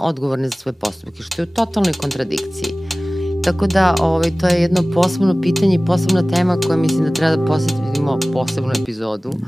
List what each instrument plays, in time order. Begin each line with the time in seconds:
0.38 analog synth pad E2 E3 D4 G4
0.52 closed hi-hat
0.85 closed hi-hat
1.31 closed hi-hat
1.58 closed hi-hat
1.84 closed hi-hat
1.93 closed hi-hat
2.02 closed hi-hat
2.11 closed hi-hat
2.38 closed hi-hat
2.64 closed hi-hat
2.91 closed hi-hat
3.44 closed hi-hat
3.70 closed hi-hat
3.97 closed hi-hat
4.23 closed hi-hat
4.50 closed hi-hat
4.63 analog synth pad A2 C4 G4
4.76 closed hi-hat
5.03 closed hi-hat
5.56 closed hi-hat
6.09 closed hi-hat
6.36 closed hi-hat
6.62 closed hi-hat
6.89 closed hi-hat
7.15 closed hi-hat
7.68 closed hi-hat
7.95 closed hi-hat
8.22 closed hi-hat
8.48 closed hi-hat
8.75 closed hi-hat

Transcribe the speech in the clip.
odgovorni za svoje postupke, što je u totalnoj kontradikciji. Tako da ovaj, to je jedno posebno pitanje i posebna tema koja mislim da treba da posvetimo posebnu epizodu.